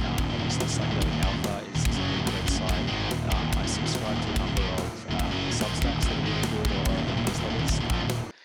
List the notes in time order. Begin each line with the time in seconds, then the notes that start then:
0.06 D#1 D#2 A#2
0.17 D#1 D#2 A#2, kick, ride bell
0.29 D#1 D#2 A#2
0.40 D#1 D#2 A#2
0.49 D#1 D#2 A#2
0.60 D#1 D#2 A#2, snare, ride bell
0.70 D#1 D#2 A#2
0.81 D#1 D#2 A#2
0.91 D#1 D#2 A#2
1.02 D#1 D#2 A#2, kick, ride bell
1.12 D#1 D#2 A#2
1.22 A#1 A#2 F3, kick
1.32 D#1 D#2 A#2
1.44 snare, ride bell
1.74 D#1 D#2 A#2
1.85 D#1 D#2 A#2, kick, ride bell
1.94 F#1 F#2 C#3 F#3
2.15 D#1 D#2 A#2
2.25 A#1 A#2 F3, snare, ride bell
2.35 D#1 D#2 A#2
2.46 F#1 F#2 C#3, kick
2.56 D#2 A#2
2.60 D#1
2.66 D#1 D#2 A#2, kick
2.70 ride bell
2.77 D#1 D#2 A#2
2.88 G#1 G#2 D#3 G#3
3.10 D#1 D#2 A#2, snare, ride bell
3.31 D#1 D#2 A#2, kick
3.41 D#1 D#2 A#2
3.52 D#1 D#2 A#2, kick, ride bell
3.62 D#1 D#2 A#2
3.73 D#1 D#2 A#2
3.82 D#1 D#2 A#2
3.93 D#1 D#2 A#2, snare, ride bell
4.03 D#1 D#2 A#2
4.14 D#1 D#2 A#2
4.24 D#1 D#2 A#2
4.35 D#1 D#2 A#2, kick, ride bell
4.46 D#1 D#2 A#2
4.56 A#1 A#2 F3, kick
4.67 D#1 D#2 A#2
4.78 snare, ride bell
5.08 D#1 D#2 A#2
5.19 D#1 D#2 A#2, kick, ride bell
5.29 F#1 F#2 C#3 F#3
5.50 D#1 D#2 A#2
5.60 A#1 A#2 F3, snare, ride bell
5.71 D#1 D#2 A#2
5.81 F#1 F#2 C#3, kick
5.91 D#1 D#2 A#2
6.01 D#1 D#2 A#2, kick, ride bell
6.13 D#1 D#2 A#2
6.22 G#1 G#2 D#3 G#3
6.43 D#1 D#2 A#2, snare, ride bell
6.64 D#1 D#2 A#2, kick
6.75 D#1 D#2 A#2
6.85 D#1 D#2 A#2, kick, ride bell
6.95 D#1 D#2 A#2
7.06 D#1 D#2 A#2
7.16 D#1 D#2 A#2
7.26 D#1 D#2 A#2, snare, ride bell
7.37 D#1 D#2 A#2
7.47 D#1 D#2 A#2
7.58 D#1 D#2 A#2
7.68 D#1 D#2 A#2, kick, ride bell
7.80 D#1 D#2 A#2
7.89 A#1 A#2 F3, kick
7.99 D#1 D#2 A#2
8.10 snare, ride bell